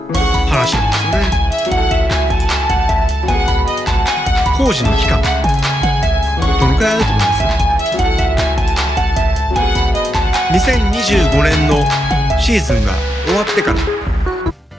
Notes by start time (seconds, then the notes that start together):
Already playing: C#3 A3 G#4
0.09 E3
0.15 C#2 C#4 F#5 C#6, kick, closed hi-hat, crash
0.20 G#4
0.34 C#2 B5, kick, closed hi-hat
0.54 E5, closed hi-hat
0.64 closed hi-hat
0.73 G#2 G#5 A5, kick, clap, closed hi-hat
0.93 G#5, clap, closed hi-hat
1.13 C#2 E5, kick, closed hi-hat
1.23 clap
1.32 C#2 G#5, kick, closed hi-hat
1.52 E5, closed hi-hat
1.58 closed hi-hat
1.65 F#3, closed hi-hat
1.71 C#2 E4 F#5, kick, closed hi-hat
1.77 A4
1.91 C#2 E5, kick, closed hi-hat
2.11 C#2 G#5, clap, closed hi-hat
2.30 C#2 G#5 A5, kick, closed hi-hat, open hi-hat
2.40 closed hi-hat
2.50 clap, closed hi-hat
2.70 C#2 F#5, kick, closed hi-hat
2.89 C#2 E5, kick, closed hi-hat
3.09 closed hi-hat
3.23 F#3
3.28 C#2 B3 F#5 G#5, kick, closed hi-hat
3.34 G#4
3.48 C#2 B5, kick, closed hi-hat
3.68 D#5, closed hi-hat
3.77 closed hi-hat
3.87 C#2 F#5 A5, kick, clap, closed hi-hat
4.07 G#5, clap, closed hi-hat
4.26 C#2 F#5, kick, closed hi-hat
4.36 clap
4.46 C#2 B5, kick, closed hi-hat
4.66 D#5, closed hi-hat
4.72 closed hi-hat
4.79 C#3, closed hi-hat
4.85 C#2 A3 E5 A5, kick, closed hi-hat
4.91 G#4
5.05 C#2 E5, kick, closed hi-hat
5.24 C#2 F#5, clap, closed hi-hat
5.44 C#3 G#5, kick, closed hi-hat
5.49 closed hi-hat
5.54 closed hi-hat
5.59 closed hi-hat
5.64 clap, closed hi-hat
5.83 C#3 F#5, kick, closed hi-hat
6.03 C#2 E5, kick, closed hi-hat
6.23 open hi-hat
6.37 E3
6.42 C#2 C#4 F#5 C#6, kick, closed hi-hat
6.47 G#4
6.62 C#2 B5, kick, closed hi-hat
6.81 E5, closed hi-hat
6.91 closed hi-hat
7.01 G#2 G#5 A5, kick, clap, closed hi-hat
7.20 G#5, clap, closed hi-hat
7.40 C#2 E5, kick, closed hi-hat
7.50 clap
7.60 C#2 G#5, kick, closed hi-hat
7.79 E5, closed hi-hat
7.86 closed hi-hat
7.92 F#3, closed hi-hat
7.99 C#2 E4 F#5, kick, closed hi-hat
8.04 A4
8.18 C#2 E5, kick, closed hi-hat
8.38 C#2 G#5, clap, closed hi-hat
8.58 C#2 G#5 A5, kick, closed hi-hat, open hi-hat
8.68 closed hi-hat
8.77 clap, closed hi-hat
8.97 C#2 F#5, kick, closed hi-hat
9.16 C#2 E5, kick, closed hi-hat
9.36 closed hi-hat
9.50 F#3
9.56 C#2 B3 F#5 G#5, kick, closed hi-hat
9.61 G#4
9.75 C#2 B5, kick, closed hi-hat
9.95 D#5, closed hi-hat
10.05 closed hi-hat
10.15 C#2 F#5 A5, kick, clap, closed hi-hat
10.34 G#5, clap, closed hi-hat
10.54 C#2 F#5, kick, closed hi-hat
10.64 clap
10.73 C#2 B5, kick, closed hi-hat
10.93 D#5, closed hi-hat
11.00 closed hi-hat
11.06 C#3, closed hi-hat
11.13 C#2 A3 E5 A5, kick, closed hi-hat
11.18 G#4
11.32 C#2 E5, kick, closed hi-hat
11.52 C#2 F#5, clap, closed hi-hat
11.71 C#3 G#5, kick, closed hi-hat
11.76 closed hi-hat
11.81 closed hi-hat
11.86 closed hi-hat
11.91 clap, closed hi-hat
12.11 C#3 F#5, kick, closed hi-hat
12.30 C#2 E5, kick, closed hi-hat
12.50 open hi-hat
12.70 C#2 C#5, kick, downlifter
12.89 B4
13.28 A4, clap
13.48 G#4, clap
13.68 C#2 E4, kick
13.78 clap
13.87 G#4
14.07 C#2, kick
14.26 F#4
14.46 C#2 E4, kick